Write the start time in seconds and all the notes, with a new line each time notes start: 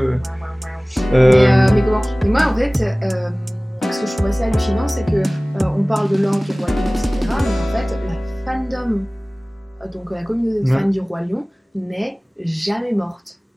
Already playing: D2 A3 C4 E4 F#4
0.25 closed hi-hat
0.62 closed hi-hat
0.96 E1 G3 B3 D4 F#4, snare, closed hi-hat
1.02 G#3
1.32 E2, kick, closed hi-hat
1.66 A1 B3 C4 E4, kick, closed hi-hat
1.71 G4
2.03 closed hi-hat
2.21 A1, kick, cross-stick
2.39 snare, closed hi-hat
2.74 A2, kick, closed hi-hat
3.10 closed hi-hat
3.47 closed hi-hat
3.81 B3 C#4 E4 G4, snare, closed hi-hat
4.18 A1, kick, closed hi-hat
4.52 D2 A3 C4 E4, kick, closed hi-hat
4.57 F#4
4.89 closed hi-hat
5.08 D3, kick
5.25 snare, closed hi-hat
5.60 D3, kick, closed hi-hat
5.96 snare, closed hi-hat
6.05 snare
6.14 snare
6.23 snare
6.32 snare, closed hi-hat
6.41 snare
6.50 snare
6.59 snare
6.67 E1 G#3 B3 D4 F4, snare, closed hi-hat
6.77 F#4, snare
6.86 snare
6.95 snare
7.04 E1, snare, closed hi-hat
7.13 snare
7.22 snare
7.31 snare
7.35 G3 B3
7.39 A1 C#4, kick, crash
7.46 E4